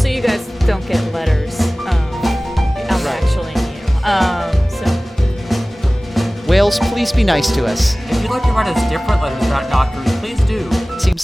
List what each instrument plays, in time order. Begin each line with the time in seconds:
Already playing: steel-string acoustic guitar G2 D3 F3 B3 F4 G4, upright bass G2
0.14 steel-string acoustic guitar F3 B3 F4 G4, muted upright bass stroke, snare
0.21 snare
0.27 upright bass D3, steel-string acoustic guitar F3 B3 F4 G4, snare, hi-hat pedal
0.47 steel-string acoustic guitar F3 B3 F4 G4, muted upright bass stroke, snare
0.54 snare
0.60 steel-string acoustic guitar G2 D3 F3 B3 F4 G4, upright bass B2, kick, snare
0.80 steel-string acoustic guitar F3 B3 F4 G4, muted upright bass stroke, snare
0.93 upright bass A2, steel-string acoustic guitar F3 B3 F4 G4, snare, hi-hat pedal
1.12 steel-string acoustic guitar F3 B3 F4 G4, muted upright bass stroke, snare
1.25 steel-string acoustic guitar G2 D3 F3 B3 F4 G4, upright bass G2, kick, snare
1.45 steel-string acoustic guitar F3 B3 F4 G4, muted upright bass stroke, snare
1.53 snare
1.59 upright bass F2, steel-string acoustic guitar F3 B3 F4 G4, snare, hi-hat pedal
1.78 steel-string acoustic guitar F3 B3 F4 G4, upright piano D6, muted upright bass stroke, snare
1.85 snare
1.91 upright bass D2, steel-string acoustic guitar G2 D3 F3 B3 F4 G4, kick, snare
2.10 steel-string acoustic guitar F3 B3 F4 G4, upright piano A#5, muted upright bass stroke, snare
2.23 upright bass B1, steel-string acoustic guitar F3 B3 F4 G4, upright piano G5, snare, hi-hat pedal
2.43 steel-string acoustic guitar F3 B3 F4 G4, upright piano A#5, muted upright bass stroke, snare
2.56 upright bass C2, steel-string acoustic guitar C3 G3 A#3 E4 G4, upright piano G5, kick, snare
2.75 steel-string acoustic guitar A#3 E4 G4, upright piano D5, muted upright bass stroke, snare
2.83 snare
2.89 upright bass A#1, steel-string acoustic guitar G3 A#3 E4 G4, upright piano C5, snare, hi-hat pedal
3.08 steel-string acoustic guitar A#3 E4 G4, upright piano C5, muted upright bass stroke, snare
3.16 snare
3.21 upright bass A1, steel-string acoustic guitar C3 G3 A#3 E4 G4, upright piano C5, kick, snare
3.40 steel-string acoustic guitar A#3 E4 G4, muted upright bass stroke, snare
3.54 upright bass A#1, steel-string acoustic guitar G3 A#3 E4 G4, snare, hi-hat pedal
3.74 steel-string acoustic guitar A#3 E4 G4, snare
3.81 snare
3.86 upright bass C2, steel-string acoustic guitar C3 G3 A#3 E4 G4, kick, snare
4.06 steel-string acoustic guitar A#3 E4 G4, upright piano D5, snare
4.14 snare
4.20 upright bass D2, steel-string acoustic guitar A#3 G4, upright piano G5, snare, hi-hat pedal
4.39 steel-string acoustic guitar A#3 E4 G4, upright piano D5, muted upright bass stroke, snare
4.46 snare
4.52 upright bass E2, steel-string acoustic guitar C3 G3 A#3 E4 G4, kick, snare
4.71 steel-string acoustic guitar A#3 E4 G4, upright piano C5, muted upright bass stroke, snare
4.85 upright bass F2, steel-string acoustic guitar G3, snare, hi-hat pedal
5.04 steel-string acoustic guitar A#3 E4 G4, muted upright bass stroke, snare
5.17 steel-string acoustic guitar G2 D3 F3 B3 D4 G4, upright bass G2, kick, snare
5.36 steel-string acoustic guitar F3 B3 D4 G4, muted upright bass stroke, snare
5.44 snare
5.49 upright bass A2, steel-string acoustic guitar F3 B3 D4 G4, snare, hi-hat pedal
5.69 steel-string acoustic guitar F3 B3 D4 G4, muted upright bass stroke, snare
5.77 snare
5.82 steel-string acoustic guitar G2 D3 F3 B3 D4 G4, upright bass B2, kick, snare
6.01 steel-string acoustic guitar F3 B3 D4 G4, muted upright bass stroke, snare
6.10 snare
6.14 upright bass A2, steel-string acoustic guitar F3 B3 D4 G4, snare, hi-hat pedal
6.35 steel-string acoustic guitar F3 B3 D4 G4, muted upright bass stroke, snare
6.43 snare
6.47 steel-string acoustic guitar G2 D3 F3 B3 D4 G4, upright bass G2, kick, snare
6.67 steel-string acoustic guitar F3 B3 D4 G4, upright piano D5, muted upright bass stroke, snare
6.75 snare
6.80 upright bass D2, steel-string acoustic guitar F3 B3 D4 G4, upright piano G5, snare, hi-hat pedal
6.99 steel-string acoustic guitar F3 B3 D4 G4, upright piano D5, muted upright bass stroke, snare
7.08 snare
7.12 upright bass B1, steel-string acoustic guitar G2 D3 F3 B3 D4 G4, kick, snare
7.32 steel-string acoustic guitar F3 B3 D4 G4, upright piano G4 B4, muted upright bass stroke, snare
7.41 snare
7.45 upright bass C2, steel-string acoustic guitar F3 B3 D4 G4, snare, hi-hat pedal
7.64 steel-string acoustic guitar F3 B3 D4 G4, snare
7.78 upright bass D2, steel-string acoustic guitar D3 F#3 C4 D4 A4, kick, snare, crash
7.96 steel-string acoustic guitar C4 D4 A4, muted upright bass stroke, snare
8.06 snare
8.10 upright bass A1, steel-string acoustic guitar F#3 C4 D4 A4, snare, hi-hat pedal
8.24 upright piano F#5 A#5
8.29 steel-string acoustic guitar C4 D4 A4, upright piano B5, muted upright bass stroke, snare
8.37 snare
8.43 upright bass B1, steel-string acoustic guitar D3 F#3 C4 D4 A4, upright piano F#5 B5, kick, snare
8.62 steel-string acoustic guitar C4 D4 A4, upright piano F#5 B5, muted upright bass stroke, snare
8.75 upright bass C2, steel-string acoustic guitar F#3 C4 D4 A4, upright piano F5 A5, snare, hi-hat pedal
8.95 steel-string acoustic guitar C4 D4 A4, upright piano F5 A5, snare
9.08 upright bass D2, steel-string acoustic guitar D3 F#3 C4 D4 A4, upright piano F5 A5, kick, snare
9.26 steel-string acoustic guitar C4 D4 A4, upright piano C5 E5, muted upright bass stroke, snare
9.39 upright bass C2, steel-string acoustic guitar F#3 A4, upright piano C5 E5, snare, hi-hat pedal
9.58 steel-string acoustic guitar C4 D4 A4, upright piano C5 E5, muted upright bass stroke, snare
9.67 upright piano F#5, snare
9.73 upright bass D2, steel-string acoustic guitar D3 F#3 C4 D4 A4, kick, snare
9.91 steel-string acoustic guitar C4 D4 A4, muted upright bass stroke, snare
10.00 snare
10.05 upright bass F#2, steel-string acoustic guitar F#3 C4 D4 A4, snare, hi-hat pedal
10.24 steel-string acoustic guitar C4 D4 A4, muted upright bass stroke, snare
10.38 steel-string acoustic guitar G2 D3 F3 B3 D4 G4, upright bass G2, kick, snare
10.57 steel-string acoustic guitar F3 B3 D4 G4, muted upright bass stroke, snare
10.70 upright bass D2, steel-string acoustic guitar F3 B3 D4 G4, snare, hi-hat pedal
10.89 steel-string acoustic guitar F3 B3 D4 G4, upright piano E6, muted upright bass stroke, snare
10.97 snare
11.03 upright bass F2, steel-string acoustic guitar G2 D3 F3 B3 D4 G4, kick, snare